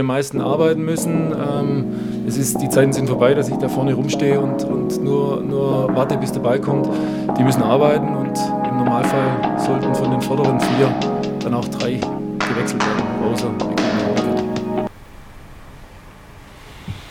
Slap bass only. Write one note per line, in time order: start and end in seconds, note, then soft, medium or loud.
0.36 0.53 E2 medium
0.58 0.72 E2 medium
0.97 1.56 E1 medium
1.54 1.72 E2 medium
2.55 2.69 B1 medium
2.94 3.09 E2 medium
3.12 3.45 E1 medium
3.51 3.69 C#2 medium
3.73 3.87 C#2 medium
4.12 4.71 C#3 medium
4.70 4.87 C#2 medium
5.71 5.85 G#2 medium
6.10 6.24 C#2 medium
6.28 6.61 D#2 medium
6.67 6.85 D#2 loud
6.89 7.03 D#2 medium
7.28 7.85 A#1 loud
7.85 8.03 D#2 medium
8.86 9.01 A#1 medium
9.26 9.40 D#2 medium
9.43 9.76 A#1 medium
9.83 10.01 D#2 medium
10.05 10.19 D#2 medium
10.44 11.01 A#1 medium
11.01 11.19 D#2 medium
12.02 12.17 C#2 loud
12.98 13.16 E2 loud
13.20 13.35 E2 medium
13.60 14.19 E1 loud
14.17 14.35 E2 medium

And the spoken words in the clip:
am meisten arbeiten müssen. Ähm, es ist, die Zeiten sind vorbei, dass ich da vorne rumstehe und, und nur, nur warte, bis der Ball kommt. Die müssen arbeiten und im Normalfall sollten von den vorderen vier dann auch drei gewechselt werden, außer wir kriegen eine rote Karte.